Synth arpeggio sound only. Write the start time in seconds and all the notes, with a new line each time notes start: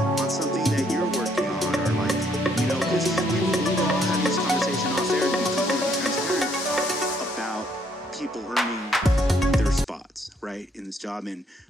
0.06 F#4
0.42 A4
0.54 F#4
0.66 C#4
0.78 C#4
0.90 E4
1.02 C#5
1.14 C#5
1.26 C#5
1.38 F#4
1.50 F#4
1.62 F#4
1.74 D5
1.86 C#5
1.98 C#5
2.34 A4
2.46 F#4
2.57 F#5
2.70 C#5
2.94 F#4
3.06 F#4
3.18 F#4
3.29 F#4
3.42 F#4
3.53 F#4
3.66 D5
3.77 C#5
3.90 C#5
4.25 A4
4.38 F#4
4.49 F#5
4.62 C#5
4.86 F#4
4.97 F#4
5.10 F#4
5.21 F#4
5.34 F#4
5.45 F#4
5.58 D5
5.70 C#5
5.82 C#5
6.17 A4
6.30 F#4
6.41 F#5
6.54 C#5
6.78 F#4
6.90 F#4
7.02 F#4
9.06 F#4
9.18 F#4
9.30 F#4
9.42 C#5
9.54 C#5
9.66 C#5